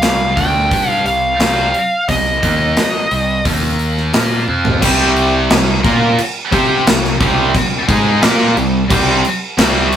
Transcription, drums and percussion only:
0.02 snare loud
0.02 open hi-hat medium
0.37 kick medium
0.37 open hi-hat soft
0.71 kick loud
0.71 open hi-hat medium
1.06 open hi-hat medium
1.40 snare loud
1.40 open hi-hat medium
1.74 open hi-hat medium
2.09 kick medium
2.09 open hi-hat medium
2.43 kick medium
2.43 open hi-hat medium
2.77 snare loud
2.77 open hi-hat medium
3.11 open hi-hat soft
3.45 kick loud
3.45 open hi-hat medium
3.79 open hi-hat soft
3.98 snare soft
4.14 snare loud
4.14 open hi-hat medium
4.48 high tom medium
4.65 floor tom medium
4.82 kick medium
4.82 crash loud
4.82 crash medium
5.16 crash medium
5.50 snare loud
5.50 crash medium
5.84 kick loud
5.84 crash medium
6.18 crash medium
6.52 kick loud
6.52 crash medium
6.87 snare loud
6.87 crash medium
7.04 snare soft
7.21 kick loud
7.21 crash medium
7.55 kick loud
7.55 crash medium
7.89 kick loud
7.89 crash medium
8.22 snare loud
8.22 crash medium
8.57 crash medium
8.90 kick loud
8.90 crash medium
9.25 crash medium
9.58 snare loud
9.58 crash medium
9.92 crash medium

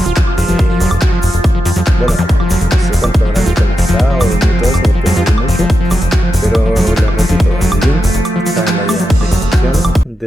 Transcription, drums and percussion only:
0.06 closed hi-hat medium
0.06 shaker medium
0.16 kick loud
0.16 clap loud
0.16 closed hi-hat medium
0.16 shaker soft
0.27 high woodblock soft
0.38 open hi-hat loud
0.38 shaker medium
0.48 closed hi-hat medium
0.48 shaker medium
0.59 kick loud
0.59 closed hi-hat medium
0.59 shaker soft
0.80 open hi-hat loud
0.80 shaker loud
0.91 closed hi-hat medium
0.91 high woodblock medium
0.91 shaker medium
1.02 kick loud
1.02 clap loud
1.02 closed hi-hat medium
1.02 shaker soft
1.23 open hi-hat loud
1.23 shaker medium
1.34 closed hi-hat medium
1.34 shaker medium
1.44 kick loud
1.44 closed hi-hat medium
1.44 high woodblock soft
1.44 shaker soft
1.65 open hi-hat loud
1.65 shaker medium
1.76 closed hi-hat medium
1.76 shaker medium
1.87 kick loud
1.87 clap loud
1.87 closed hi-hat medium
1.87 shaker soft
2.08 open hi-hat loud
2.08 high woodblock medium
2.08 shaker medium
2.18 closed hi-hat medium
2.18 shaker medium
2.29 kick loud
2.29 closed hi-hat medium
2.29 shaker soft
2.40 high woodblock soft
2.50 open hi-hat loud
2.50 shaker loud
2.61 closed hi-hat medium
2.61 shaker soft
2.72 kick loud
2.72 clap loud
2.72 closed hi-hat medium
2.72 shaker soft
2.93 open hi-hat loud
2.93 shaker medium
3.04 closed hi-hat medium
3.04 high woodblock medium
3.04 shaker soft
3.14 kick loud
3.14 closed hi-hat medium
3.14 shaker soft
3.35 open hi-hat loud
3.35 shaker medium
3.46 closed hi-hat medium
3.46 shaker medium
3.57 kick loud
3.57 clap loud
3.57 closed hi-hat medium
3.57 high woodblock soft
3.57 shaker soft
3.78 open hi-hat loud
3.78 shaker medium
3.89 closed hi-hat medium
3.89 shaker medium
3.99 kick loud
3.99 closed hi-hat medium
3.99 shaker soft
4.21 open hi-hat loud
4.21 high woodblock medium
4.21 shaker medium
4.31 closed hi-hat medium
4.31 shaker medium
4.42 kick loud
4.42 clap loud
4.42 closed hi-hat medium
4.42 shaker soft
4.63 open hi-hat loud
4.63 shaker medium
4.74 closed hi-hat medium
4.74 high woodblock soft
4.74 shaker soft
4.85 kick loud
4.85 closed hi-hat medium
4.85 shaker soft
5.06 open hi-hat loud
5.06 shaker loud
5.16 closed hi-hat medium
5.16 shaker medium
5.27 kick loud
5.27 clap loud
5.27 closed hi-hat medium
5.27 shaker soft
5.38 high woodblock medium
5.48 open hi-hat loud
5.48 shaker medium
5.59 closed hi-hat medium
5.59 shaker medium
5.70 kick loud
5.70 closed hi-hat medium
5.70 shaker soft
5.91 open hi-hat loud
5.91 high woodblock soft
5.91 shaker medium
6.02 closed hi-hat medium
6.02 shaker medium
6.12 kick loud
6.12 clap loud
6.12 closed hi-hat medium
6.12 shaker soft
6.34 open hi-hat loud
6.34 shaker loud
6.44 closed hi-hat medium
6.44 shaker soft
6.55 kick loud
6.55 closed hi-hat medium
6.55 high woodblock medium
6.55 shaker soft
6.76 open hi-hat loud
6.76 shaker medium
6.87 closed hi-hat medium
6.87 shaker medium
6.97 kick loud
6.97 clap loud
6.97 closed hi-hat medium
6.97 shaker soft
7.08 high woodblock soft
7.19 open hi-hat loud
7.19 shaker medium
7.29 closed hi-hat medium
7.29 shaker medium
7.40 kick loud
7.40 closed hi-hat medium
7.40 shaker soft
7.61 open hi-hat loud
7.61 shaker medium
7.72 closed hi-hat medium
7.72 high woodblock medium
7.72 shaker medium
7.82 kick loud
7.82 clap loud
7.82 closed hi-hat medium
7.82 shaker soft
8.04 open hi-hat loud
8.04 shaker medium
8.14 closed hi-hat medium
8.14 shaker medium
8.25 closed hi-hat medium
8.25 high woodblock soft
8.25 shaker soft
8.46 open hi-hat loud
8.46 shaker medium
8.57 clap soft
8.57 closed hi-hat medium
8.57 shaker soft
8.67 clap loud
8.67 closed hi-hat medium
8.67 shaker soft
8.89 open hi-hat loud
8.89 high woodblock medium
8.89 shaker loud
9.00 closed hi-hat medium
9.00 shaker soft
9.10 kick loud
9.10 closed hi-hat medium
9.10 crash medium
9.10 shaker soft
9.21 high woodblock soft
9.31 open hi-hat loud
9.31 shaker loud
9.42 closed hi-hat medium
9.42 shaker medium
9.53 kick loud
9.53 clap loud
9.53 closed hi-hat medium
9.53 shaker soft
9.74 open hi-hat loud
9.74 shaker medium
9.85 closed hi-hat medium
9.85 high woodblock medium
9.85 shaker medium
9.95 kick loud
9.95 closed hi-hat medium
9.95 shaker soft

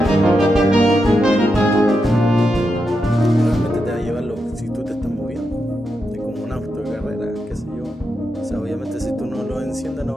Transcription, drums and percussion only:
0.05 concert bass drum medium
0.05 snare medium
0.05 crash soft
0.39 snare medium
0.55 concert bass drum medium
0.55 snare medium
0.88 snare medium
1.04 concert bass drum medium
1.04 snare medium
1.54 concert bass drum medium
1.54 snare medium
1.71 snare medium
1.88 snare medium
2.04 concert bass drum medium
2.04 snare medium
2.04 crash soft
2.37 snare medium
2.54 concert bass drum medium
2.54 snare medium
2.87 snare medium
3.03 concert bass drum medium
3.03 snare medium
3.52 concert bass drum medium
3.52 snare medium
4.02 concert bass drum medium
4.35 snare soft
4.52 concert bass drum soft
4.85 snare soft
5.02 concert bass drum medium
5.35 snare soft
5.51 concert bass drum soft
5.85 snare soft
6.02 concert bass drum medium
6.35 snare soft
6.51 concert bass drum medium
6.84 snare soft
7.01 concert bass drum medium
7.35 snare soft
7.51 concert bass drum medium
7.84 snare soft
8.00 concert bass drum medium
8.34 snare soft
8.51 concert bass drum medium
8.84 snare soft
9.01 concert bass drum medium
9.34 snare soft
9.50 concert bass drum medium
9.83 snare soft
10.00 concert bass drum medium

